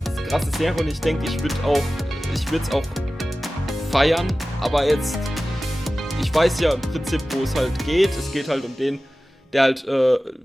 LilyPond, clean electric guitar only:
\new Staff \with { instrumentName = "Clean electric guitar" } { \time 4/4 \key aes \mixolydian \tempo 4 = 124 r16 <ges' bes' des''>16 <ges' bes' des''>16 r8. <ges' bes' des''>16 r8. <ges' bes' des''>16 r8. <ges' bes' des''>16 r16 | r16 <ges' bes' des''>16 <ges' bes' des''>16 r8. <ges' bes' des''>16 r8. <ges' bes' des''>16 r8. <ees' aes' c''>16 r16 | r16 <ees' aes' c''>16 <ees' aes' c''>16 r8. <ees' aes' c''>16 r16 <ees' aes' c''>16 r8 <ees' aes' c''>16 r8 <ees' aes' c''>16 r16 | r16 <ees' aes' c''>16 <ees' aes' c''>16 r8. <ees' aes' c''>16 r8. <ees' aes' c''>16 r8. <ees' aes' c''>16 r16 |
<ees' f' des''>16 r16 <ees' f' des''>16 r2. r16 | }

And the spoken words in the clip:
krasse Serie und ich denke, ich würde auch. Ich würde es auch feiern. Aber jetzt. Ich weiß ja im Prinzip, wo es halt geht. Es geht halt um den, der halt äh,